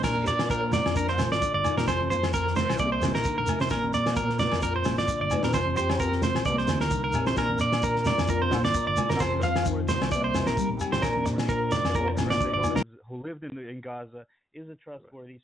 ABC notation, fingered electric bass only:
X:1
M:4/4
L:1/16
Q:"Swing 16ths" 1/4=131
K:Bb
V:1 name="Fingered electric bass" clef=bass
B,,,2 B,,4- B,, F,,3 B,,, G,,, z G,,, z B,, | F,,,2 F,,4- F,, _C,, =C,,2 C,, B,,, z B,,, z C, | B,,,2 B,,4- B,, F,,3 B,,, G,,, z G,,, z B,, | F,,,2 F,,4- F,, B,,, C,,2 D,,2 C,,2 B,,,2 |
B,,,2 B,,4- B,, F,,3 B,,, G,,, z G,,, z G,,, | F,,,2 F,,4- F,, C,, C,,2 C,, B,,, z B,,, z A,,, | B,,,2 B,,4- B,, F,,3 B,,, G,,, z G,,, z C,, |]